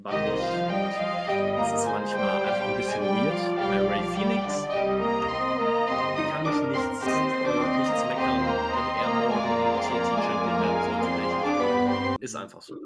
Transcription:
0.10 double bass section C2, cello section D#3, french horn section D#3, violin section G4 D#5, viola section C5
0.40 cello section F3, french horn section F3, violin section F5
0.69 cello section G3, french horn section G3, viola section D#5, violin section G5
0.99 cello section F3, french horn section F3, violin section F5
1.27 double bass section G1, french horn section G3, cello section G3, violin section G4 D#5 G5, viola section D#5
1.58 french horn section A#3, cello section A#3, violin section A#5
1.86 french horn section G#3, cello section G#3, viola section C5, violin section G#5
2.16 french horn section G3, cello section G3, violin section G5
2.44 double bass section B1, cello section G3, french horn section G3, violin section G4 F5 G5
2.87 french horn section G#3, cello section G#3, violin section G#5
3.01 french horn section G3, cello section G3, viola section D5, violin section G5
3.30 french horn section F3, cello section F3, violin section F5
3.58 double bass section B1, french horn section G3, cello section G3, violin section G4 F5 G5
3.86 french horn section F3, cello section F3, violin section F5
4.16 french horn section G3, cello section G3, viola section D5, violin section G5
4.45 french horn section D3, cello section D3, violin section D5
4.71 double bass section C2, french horn section G3, cello section G3, violin section G4 D#5 G5, viola section D#5
5.00 french horn section A#3, cello section A#3, violin section A#5
5.29 french horn section C4, cello section C4, violin section C6
5.58 french horn section A#3, cello section A#3, violin section A#5
5.86 double bass section G1, french horn section C4, cello section C4, violin section G4 D#5 C6
6.16 french horn section D#4, cello section D#4, violin section D#6
6.45 french horn section D4, cello section D4, viola section A#4, violin section D6
6.74 cello section C4, french horn section C4, violin section C6
7.01 double bass section D#2, cello section C4, french horn section C4, violin section G4 D#5 C6, viola section C5
7.46 cello section D4, french horn section D4, violin section D6
7.58 french horn section C4, cello section C4, viola section D#5, violin section C6
7.88 french horn section A#3, cello section A#3, violin section A#5
8.17 double bass section D#2, cello section C4, french horn section C4, violin section G4 D#5 C6, viola section C5
8.45 cello section A#3, french horn section A#3, violin section A#5
8.73 french horn section C4, cello section C4, viola section D#5, violin section C6
9.02 cello section A#3, french horn section A#3, violin section A#5
9.29 double bass section F2, cello section G#3, french horn section G#3, violin section F4 D5 G#5, viola section D5
9.44 cello section A#3, french horn section A#3, violin section A#5
9.60 violin section G#4 F5
9.73 cello section C4, french horn section C4, violin section C6
9.87 cello section A#3, french horn section A#3, violin section F4 D5 A#5, viola section D5
10.16 cello section G#3, french horn section G#3, violin section G#4 F5 G#5
10.43 cello section A#3, french horn section A#3, violin section F4 D5 A#5, viola section A#4
10.58 cello section G#3, french horn section G#3, violin section G#5
10.73 violin section G#4 F5
10.87 cello section A#3, french horn section A#3, violin section A#5
11.00 french horn section C4, cello section C4, violin section F4 D5 C6, viola section G#4
11.30 violin section G#4 F5
11.44 cello section D4, french horn section D4, violin section D6
11.57 double bass section G2, cello section B3, french horn section B3, viola section G4, violin section B4 D5 B5
11.88 cello section C4, french horn section C4, violin section G4 B4 C6

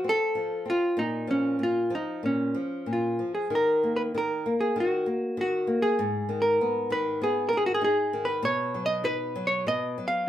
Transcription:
0.04 nylon-string guitar C4
0.09 hollow-body jazz guitar A4
0.35 nylon-string guitar F3
0.65 nylon-string guitar C4
0.70 hollow-body jazz guitar F4
0.97 nylon-string guitar A#2, hollow-body jazz guitar D#4
1.27 nylon-string guitar F3, hollow-body jazz guitar C#4
1.59 nylon-string guitar A#2
1.63 hollow-body jazz guitar F4
1.90 nylon-string guitar F3
1.95 hollow-body jazz guitar D#4
2.23 nylon-string guitar A#2, hollow-body jazz guitar C#4
2.55 nylon-string guitar F3
2.86 nylon-string guitar A#2
2.93 hollow-body jazz guitar F4
3.19 nylon-string guitar F3
3.35 hollow-body jazz guitar G#4
3.50 nylon-string guitar D#3
3.55 hollow-body jazz guitar A#4
3.83 nylon-string guitar A#3
3.96 hollow-body jazz guitar B4
4.14 nylon-string guitar D#3, hollow-body jazz guitar A#4
4.46 nylon-string guitar A#3
4.61 hollow-body jazz guitar G#4
4.76 nylon-string guitar D#3
4.80 hollow-body jazz guitar F#4
5.06 nylon-string guitar A#3
5.37 nylon-string guitar D#3, hollow-body jazz guitar F#4
5.67 nylon-string guitar A#3
5.82 hollow-body jazz guitar G#4
5.99 nylon-string guitar G#2
6.29 nylon-string guitar D#3
6.42 hollow-body jazz guitar A#4
6.61 nylon-string guitar B3
6.90 nylon-string guitar D#3, hollow-body jazz guitar B4
7.22 nylon-string guitar B3, hollow-body jazz guitar G#4
7.49 hollow-body jazz guitar A#4
7.53 nylon-string guitar D#3
7.57 hollow-body jazz guitar G#4
7.66 hollow-body jazz guitar F#4
7.74 hollow-body jazz guitar G#4
7.81 nylon-string guitar D#4, hollow-body jazz guitar G#4
8.13 nylon-string guitar D#3
8.25 hollow-body jazz guitar B4
8.43 nylon-string guitar B2, hollow-body jazz guitar C#5
8.74 nylon-string guitar F#3
8.86 hollow-body jazz guitar D#5
9.04 nylon-string guitar D#4, hollow-body jazz guitar B4
9.36 nylon-string guitar F#3
9.47 hollow-body jazz guitar C#5
9.67 nylon-string guitar B2, hollow-body jazz guitar D#5
9.98 nylon-string guitar F#3
10.08 hollow-body jazz guitar F5

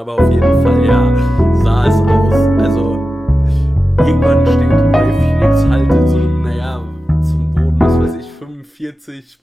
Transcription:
0.18 picked electric bass E1, upright piano F#3 G#3 B3 E4 B4
0.42 upright piano C#4 C#5
0.55 picked electric bass E1
0.65 upright piano B3 B4
0.89 picked electric bass B1, upright piano B3 B4
1.38 picked electric bass E1, upright piano F#3 G#3 E4
1.62 picked electric bass G#1
1.84 picked electric bass F#1, upright piano G#3 A3 E4 A4
2.07 picked electric bass F#1, upright piano A3 A4
2.32 upright piano C#4 C#5
2.57 upright piano G#3 A3 E4
3.28 picked electric bass C#2
3.76 picked electric bass F#1
3.98 picked electric bass E1, upright piano E3 B3 C#4 D#4 B4
4.22 upright piano C#4 C#5
4.35 picked electric bass E1
4.47 upright piano B3 B4
4.70 picked electric bass G#1, upright piano E3 C#4 D#4 C#5
4.94 upright piano D#4 D#5
5.19 picked electric bass E1
5.42 picked electric bass G#1, upright piano C#4 C#5
5.66 picked electric bass C#2
5.89 picked electric bass D#2, upright piano F#3 B3 D#4 B4
7.09 picked electric bass D#2
7.57 picked electric bass D#2
7.80 picked electric bass E1, upright piano E2 B3 E4 F#4 G#4

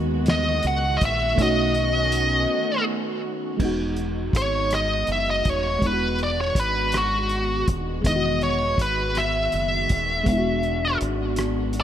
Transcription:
Already playing: fingered electric bass D#2, fm electric piano D#3 G#3 B3 F#4, string section D#3 G#3 B3 F#4
0.26 lead electric guitar D#5, snare, closed hi-hat
0.63 fingered electric bass C#2, closed hi-hat
0.67 lead electric guitar F#5
0.97 lead electric guitar D#5
1.01 fingered electric bass A#1, kick, closed hi-hat
1.05 lead electric guitar E5
1.35 fingered electric bass B1, fm electric piano A3 C#4, string section A3 C#4, kick, closed hi-hat
1.39 string section D#3 B3, fm electric piano D#4 F#4, lead electric guitar D#5
1.74 closed hi-hat
2.12 closed hi-hat
3.57 fingered electric bass E1, string section D#3 G#3 B3 D#4 F#4, fm electric piano G#3 B3, kick, crash
3.62 fm electric piano D#4 F#4
3.96 closed hi-hat
4.33 fingered electric bass G#1, lead electric guitar C#5, kick, closed hi-hat
4.71 cross-stick, closed hi-hat
4.75 lead electric guitar D#5
5.07 fingered electric bass F#1, closed hi-hat
5.12 lead electric guitar E5
5.30 lead electric guitar D#5
5.45 fingered electric bass D#1, kick, closed hi-hat
5.50 lead electric guitar C#5
5.79 fingered electric bass E1, fm electric piano G#3 B3, string section G#3 D4, kick, closed hi-hat
5.84 fm electric piano D4 E4, lead electric guitar B4
5.93 fm electric piano F#4
6.18 closed hi-hat
6.23 lead electric guitar D5
6.41 lead electric guitar C#5
6.55 fingered electric bass G#1, kick, closed hi-hat
6.60 lead electric guitar B4
6.92 cross-stick, closed hi-hat
6.97 lead electric guitar F#4
7.29 closed hi-hat
7.68 fingered electric bass D#1, kick, closed hi-hat
8.01 fingered electric bass E1, fm electric piano G#3 B3, kick, closed hi-hat
8.07 fm electric piano D#3 E4, lead electric guitar D#5
8.16 fm electric piano F#4
8.41 lead electric guitar C#5, closed hi-hat
8.78 fingered electric bass G#1, lead electric guitar B4, kick, closed hi-hat
9.15 lead electric guitar E5, cross-stick, closed hi-hat
9.52 fingered electric bass F#1, closed hi-hat
9.89 fingered electric bass D#1, kick, closed hi-hat
10.24 fingered electric bass E1, fm electric piano G#3 B3, kick, closed hi-hat
10.28 string section D4, fm electric piano D4
10.32 fm electric piano E4
10.38 fm electric piano F#4
10.63 closed hi-hat
11.01 fingered electric bass G#1, closed hi-hat
11.36 cross-stick, closed hi-hat
11.73 closed hi-hat

